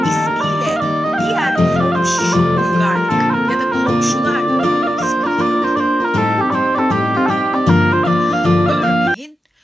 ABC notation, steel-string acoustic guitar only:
X:1
M:4/4
L:1/8
Q:"Swing" 1/4=157
K:Bb
V:1 name="Steel-string acoustic guitar"
[E,G,B,E] [G,B,E] [E,G,B,E] [G,B,E] [E,G,B,E] [G,B,E] [E,G,B,E] [G,B,E] | [F,,C,F,G,A,F] [F,G,A,F] [F,G,A,F] [F,G,A,F] [F,,C,F,G,A,F] [F,G,A,F] [F,G,A,F] [F,G,A,F] | [B,,D,B,CF] [B,CF] [D,B,CF] [B,CF] [B,,D,B,CF] [B,CF] [D,B,CF] [B,CF] | [B,DFB] [DFB] [B,DFB] [DFB] [B,DFB] [DFB] [B,DFB] [DFB] |
[A,,G,CEG] [CEG] [G,CEG] [CEG] [A,,G,CEG] [CEG] [G,CEG] [CEG] | [G,,D,F,B,DF] [F,B,DF] [F,B,DF] [F,B,DF] [G,,D,F,B,DF] [F,B,DF] [F,B,DF] [F,B,DF] |]